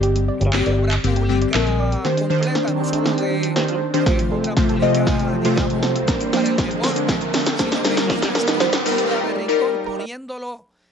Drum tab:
HH |xx-xxx-xxx-xxx-x|-x-x-x-x-x-x-x-x|-x-x-x-x-x-x-x-x|-xox-xox-xox-xox|
SH |----------------|----------------|----------------|xxxxxxxxxxxxxxxx|
CP |----x--x----x---|----------------|----------------|----------------|
SD |----o-------o---|o---o---o---o---|o---o---o---o-o-|o-o-o-o-o-oooooo|
BD |----------------|----------------|o---o---o---o---|o---o---o---o---|

HH |-xox-xox--------|
SH |xxxxxxxx--------|
CP |----------------|
SD |oooooo----------|
BD |o---------------|